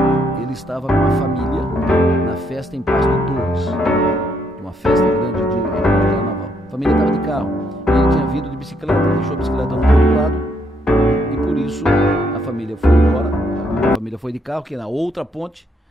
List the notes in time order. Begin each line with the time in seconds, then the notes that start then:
0.89 G1 G2 E3 C4 D4 G4
1.38 C2 C3
1.70 D2
1.76 D#2
1.81 E2
1.87 F2 F3 A3 C4 G4
2.87 C2 C3 F3 A3 C4 G4
3.36 F2 F3
3.67 D#2
3.73 E2
3.79 F2
3.85 F#1 F#2 F#3 A3 D4 A4
4.84 F#1 F#2 F#3 A3 D4 A4
5.34 F#1 F#2 F#3
5.65 E1 E2
5.72 F1 F2
5.77 F#1 F#2
5.84 G1 G2 F3 B3 D4 G4
6.84 D2 D3 F3 B3 D4 G4
7.37 G1 G2
7.87 C2 C3 E3 B3 C4 G4
8.88 G1 G2 E3 B3 C4 G4
9.38 C2 C3
9.70 B1
9.75 C2
9.81 C#2
9.88 D2 D3 A3 C4 F#4
10.87 A1 A2 D3 A3 C4 F#4
11.36 D2 D3
11.85 G1 G2 D3 G3 B3 F4
12.83 D2 D3 G3 B3 F4
13.32 G1 G2
13.64 A1
13.70 A#1
13.77 B1
13.82 C2 C3 G3 B3 E4